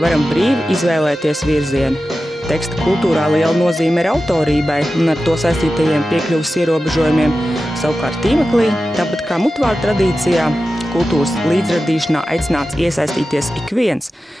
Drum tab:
CC |x---------------|----------------|----------------|----------------|
HH |--o-o-o-o-o-o-o-|o-o-o-o-o-o-o-o-|o-o-o-o-o-o-o-o-|o-o-o-o-o-o-o-o-|
SD |----o----o--o---|----o----o--o---|----o-------o---|----o-------o---|
BD |o-------o-o-----|o-------o-o-----|o-------o-o-----|o-------o-o-----|

CC |x---------------|
HH |--o-o-o-o-o-o-o-|
SD |----o----o--o---|
BD |o-------o-o-----|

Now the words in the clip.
varam brīvi izvēlēties virzienu. Teksta kultūrā liela nozīme ir autorībai un ar to saistītajiem piekļuvas ierobežojumiem. Savukārt tīmeklī, tāpat kā mutvāru tradīcijā, kultūras līdzradīšanā aicināts iesaistīties ik viens.